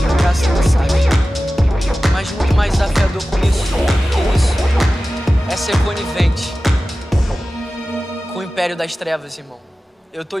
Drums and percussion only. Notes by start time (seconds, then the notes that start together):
0.09 closed hi-hat, shaker
0.20 kick, clap, closed hi-hat, shaker
0.43 open hi-hat, shaker
0.55 closed hi-hat, shaker
0.66 kick, closed hi-hat, shaker
0.78 closed hi-hat
0.89 open hi-hat, shaker
1.02 closed hi-hat, shaker
1.12 kick, clap, closed hi-hat, shaker
1.25 closed hi-hat
1.35 open hi-hat, shaker
1.48 closed hi-hat, shaker
1.58 kick, closed hi-hat, shaker
1.71 closed hi-hat
1.81 open hi-hat, shaker
1.94 closed hi-hat, shaker
2.04 kick, clap, closed hi-hat, shaker
2.17 closed hi-hat
2.27 clap, open hi-hat, shaker
2.40 closed hi-hat, shaker
2.51 kick, closed hi-hat, shaker
2.63 closed hi-hat
2.74 kick, open hi-hat, shaker
2.86 closed hi-hat, shaker
2.97 kick, clap, closed hi-hat, shaker
3.09 closed hi-hat
3.20 open hi-hat, shaker
3.32 closed hi-hat, shaker
3.43 kick, closed hi-hat
3.66 open hi-hat
3.78 closed hi-hat
3.89 kick, clap, closed hi-hat
4.12 open hi-hat
4.25 closed hi-hat
4.35 kick, closed hi-hat
4.48 closed hi-hat
4.58 open hi-hat
4.71 closed hi-hat
4.81 kick, clap, closed hi-hat
4.94 closed hi-hat
5.04 open hi-hat
5.17 closed hi-hat
5.27 kick, closed hi-hat
5.50 open hi-hat
5.63 closed hi-hat
5.74 kick, clap, closed hi-hat
5.97 clap, open hi-hat
6.09 closed hi-hat
6.20 kick, closed hi-hat
6.32 closed hi-hat
6.43 open hi-hat
6.55 closed hi-hat
6.66 kick, clap, closed hi-hat
6.78 closed hi-hat
6.89 open hi-hat
7.01 closed hi-hat
7.12 kick, crash